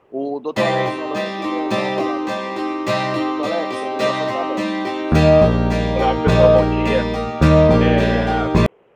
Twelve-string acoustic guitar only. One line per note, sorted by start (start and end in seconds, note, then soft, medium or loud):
0.56 0.85 C3 medium
0.56 0.85 G3 medium
0.56 0.85 C4 medium
0.56 0.85 D#4 medium
0.56 0.84 G4 medium
0.86 1.14 C4 soft
0.86 1.15 D#4 soft
0.86 1.14 G4 soft
1.15 1.43 G3 soft
1.15 1.43 C4 soft
1.15 1.43 D#4 medium
1.15 1.41 G4 medium
1.42 1.70 C4 soft
1.42 1.70 D#4 soft
1.42 1.70 G4 soft
1.70 1.99 C3 medium
1.70 1.99 G3 medium
1.70 1.99 C4 medium
1.70 1.98 D#4 medium
1.70 1.97 G4 medium
1.98 2.27 C4 soft
1.98 2.28 D#4 soft
1.98 2.27 G4 soft
2.27 2.56 G3 soft
2.27 2.57 C4 medium
2.27 2.56 D#4 medium
2.27 2.55 G4 medium
2.56 2.86 C4 soft
2.56 2.86 D#4 soft
2.56 2.85 G4 soft
2.87 3.15 C3 medium
2.87 3.14 G3 medium
2.87 3.15 C4 medium
2.87 3.14 D#4 medium
2.87 3.13 G4 medium
3.14 3.43 C4 soft
3.14 3.43 D#4 soft
3.14 3.42 G4 soft
3.43 3.71 G3 soft
3.43 3.72 C4 medium
3.43 3.71 D#4 medium
3.43 3.69 G4 medium
3.70 3.99 C4 soft
3.70 3.99 D#4 soft
3.70 3.99 G4 soft
3.99 4.28 C3 medium
3.99 4.28 G3 medium
3.99 4.28 C4 medium
3.99 4.27 D#4 medium
3.99 4.26 G4 medium
4.27 4.56 C4 soft
4.27 4.57 D#4 soft
4.27 4.56 G4 soft
4.57 4.85 G3 medium
4.57 4.86 C4 medium
4.57 4.85 D#4 medium
4.57 4.84 G4 medium
4.85 5.15 C4 soft
4.85 5.14 D#4 soft
4.85 5.14 G4 soft
5.14 5.43 D#3 medium
5.14 5.43 G3 medium
5.14 5.43 A#3 medium
5.14 5.41 D#4 medium
5.14 5.40 G4 medium
5.42 5.70 A#3 soft
5.42 5.71 D#4 soft
5.42 5.70 G4 soft
5.70 5.99 G3 medium
5.70 5.99 A#3 medium
5.70 5.99 D#4 medium
5.70 5.98 G4 medium
5.99 6.28 A#3 soft
5.99 6.28 D#4 soft
5.99 6.27 G4 soft
6.28 6.56 D#3 medium
6.28 6.57 G3 medium
6.28 6.57 A#3 medium
6.28 6.57 D#4 medium
6.28 6.55 G4 medium
6.56 6.85 A#3 soft
6.56 6.86 D#4 soft
6.56 6.85 G4 soft
6.85 7.13 G3 medium
6.85 7.14 A#3 medium
6.85 7.14 D#4 medium
6.85 7.12 G4 medium
7.14 7.41 A#3 soft
7.14 7.41 D#4 soft
7.14 7.42 G4 soft
7.42 7.70 D#3 medium
7.42 7.70 G3 medium
7.42 7.70 A#3 medium
7.42 7.70 D#4 medium
7.42 7.69 G4 medium
7.70 7.97 A#3 soft
7.70 7.99 D#4 soft
7.70 7.99 G4 soft
7.98 8.27 G3 medium
7.98 8.27 A#3 medium
7.98 8.27 D#4 medium
7.98 8.26 G4 medium
8.27 8.56 A#3 soft
8.27 8.55 D#4 soft
8.27 8.55 G4 soft
8.55 8.66 D#3 medium
8.55 8.66 G3 medium
8.55 8.66 A#3 medium
8.55 8.66 D#4 medium
8.55 8.66 G4 medium